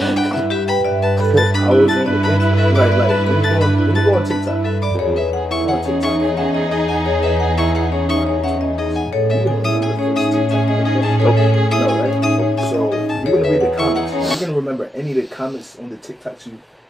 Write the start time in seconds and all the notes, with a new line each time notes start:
Already playing: G2 E4 B4
0.00 D4 B4 D5
0.16 B4 F#5 G5
0.33 E4 B4 E5
0.50 G4 B4 E5
0.68 B4 G5 B5
0.85 G2 E4 B4 D5 E5
1.02 B4 A5
1.20 A4 B4 B5
1.37 B4 A5 A6
1.54 D4 B4 B5
1.71 E4 B4 D5
1.88 B4 A5 A6
2.06 D4 B4 D5
2.23 B4 A5 B5
2.40 E4 B4 E5
2.57 A4 B4 E5
2.75 B4 D5 B5 D6
2.92 B4 D5 E5
3.09 B4 A5
3.27 A4 B4 B5
3.44 B4 A5 A6
3.61 D4 B4 B5
3.78 E4 B4 D5
3.95 B4 A5 A6
4.13 D4 B4 D5
4.30 B4 A5 B5
4.47 E4 B4 E5
4.64 A4 B4 E5
4.82 D5 B5 D6
4.99 E2 D#4 G#4 C#5
5.16 G#4 B4 E5
5.33 G#4 F#5
5.51 E4 G#4 E5 C#6
5.68 G#4 F#5
5.85 C#4 G#4 C#5
6.03 D#4 G#4 E5 C#6
6.20 G#4 C#5
6.37 C#4 G#4 E5 F#5
6.54 G#4 D#5
6.71 D#4 G#4 D#5
6.88 G#4 F#5 G#5
7.06 G#4 C#5
7.23 G#4 B4 E5
7.40 G#4 F#5
7.57 E4 G#4 E5 C#6
7.75 G#4 F#5
7.92 C#4 G#4 C#5
8.09 D#4 G#4 E5 C#6
8.26 G#4 C#5
8.43 C#4 G#4 E5 F#5
8.61 G#4 D#5
8.78 D#4 G#4 D#5
8.96 F#5 G#5
9.13 A2 C#4 G#4 A4 C#5
9.30 G#4 A4 C#5 E5
9.47 G#4 G#5
9.64 E4 G#4 E5 D#6
9.82 G#4 G#5
9.99 C#4 G#4 C#5
10.16 D#4 G#4 E5 D#6
10.34 G#4 C#5
10.51 C#4 G#4 E5 G#5
10.68 G#4 D#5
10.85 D#4 G#4 D#5
11.02 G#4 G#5 A5
11.20 G#4 A4 C#5
11.37 G#4 A4 C#5 E5
11.54 G#4 G#5
11.71 E4 G#4 E5 D#6
11.89 G#4 G#5
12.06 C#4 G#4 C#5
12.22 D#4 G#4 E5 D#6
12.40 G#4 C#5
12.57 C#4 G#4 E5 G#5
12.74 G#4 D#5
12.92 D#4 G#4 D#5
13.09 G#5 A5
13.26 E2 D#4 G#4 C#5
13.44 G#4 B4 E5
13.60 G#4 F#5
13.78 E4 G#4 E5 C#6
13.95 G#4 F#5
14.12 C#4 G#4 C#5
14.30 D#4 G#4 E5 C#6